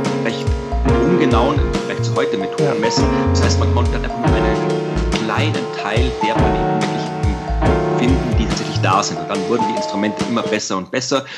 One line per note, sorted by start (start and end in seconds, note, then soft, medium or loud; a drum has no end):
0.00 0.83 C#3 medium
0.00 0.84 A#3 medium
0.00 0.86 C4 medium
0.00 0.45 A4 medium
0.05 snare loud
0.05 ride medium
0.29 ride soft
0.47 kick medium
0.47 ride medium
0.72 0.87 A#1 loud
0.72 0.88 F5 medium
0.85 2.94 C#3 medium
0.85 2.96 A#3 medium
0.85 kick loud
0.85 ride medium
0.89 2.97 C4 medium
0.89 1.13 A#4 medium
0.94 2.98 F4 medium
1.31 2.14 A#4 loud
1.31 kick medium
1.31 ride medium
1.56 1.72 F1 loud
1.56 kick medium
1.73 snare loud
1.73 open hi-hat medium
1.98 2.14 A#2 loud
2.16 2.38 A#4 medium
2.16 ride medium
2.41 2.57 F5 medium
2.58 2.82 A#4 loud
2.58 ride medium
2.83 2.99 A#5 loud
2.83 snare soft
2.97 4.21 C#3 medium
2.97 4.23 A#3 medium
2.97 3.83 A4 medium
2.97 kick medium
2.97 ride medium
3.03 4.24 C4 medium
3.26 3.87 F2 medium
3.43 snare loud
3.43 ride medium
3.85 4.07 F1 loud
3.85 ride medium
4.10 4.26 F5 loud
4.24 4.49 A1 loud
4.24 6.32 D#3 medium
4.24 6.34 F#3 medium
4.24 4.51 A4 medium
4.24 kick loud
4.24 ride medium
4.29 6.35 A3 medium
4.29 6.37 F4 medium
4.54 snare soft
4.69 5.52 A4 loud
4.69 ride medium
4.95 5.10 A1 loud
4.95 snare soft
5.12 snare loud
5.12 ride medium
5.37 5.52 A2 loud
5.37 snare soft
5.54 5.76 A4 medium
5.54 snare soft
5.54 ride medium
5.79 5.95 F5 loud
5.96 6.20 A4 loud
5.96 kick loud
5.96 ride medium
6.21 6.37 A5 loud
6.21 snare soft
6.35 6.61 F1 medium
6.35 7.59 D#3 medium
6.35 7.61 F#3 medium
6.35 7.21 A4 medium
6.35 kick medium
6.35 ride medium
6.41 7.62 A3 medium
6.41 7.64 F#4 medium
6.81 snare loud
6.81 ride medium
7.06 ride soft
7.23 kick medium
7.23 ride medium
7.48 7.63 A1 medium
7.48 7.64 F5 loud
7.62 9.70 D#3 medium
7.62 9.72 F#3 medium
7.62 7.89 A4 loud
7.66 9.73 A3 medium
7.66 kick loud
7.66 ride medium
7.70 9.75 F4 medium
8.07 8.90 A4 loud
8.07 kick medium
8.07 ride medium
8.33 8.48 A1 loud
8.33 kick medium
8.50 snare loud
8.50 open hi-hat medium
8.75 8.90 A2 loud
8.92 9.14 A4 medium
8.92 ride medium
9.17 9.33 F5 medium
9.34 9.58 A4 loud
9.34 ride medium
9.59 9.75 A5 loud
9.59 snare soft
9.76 9.91 D#5 medium
9.76 ride medium
10.19 snare medium
10.19 ride medium
10.44 10.59 A4 medium
10.44 snare soft